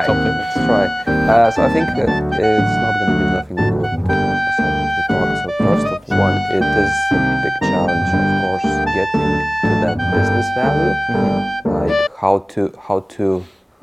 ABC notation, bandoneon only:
X:1
M:4/4
L:1/16
Q:1/4=119
K:Gm
V:1 name="Bandoneon"
^f8 g2 f g a2 g f | a2 g ^f8 z a2 f2 | g8 ^f3 d3 e2 | ^f4 g8 b2 g2- |
g6 a8 ^f g- | g12 z4 |]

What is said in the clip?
with something. Let's try. Uh, so I think uh, it's not going to be nothing new what, from aside what we talked. So 1st of one, it is a big challenge, of course, getting to that business value, like how to how to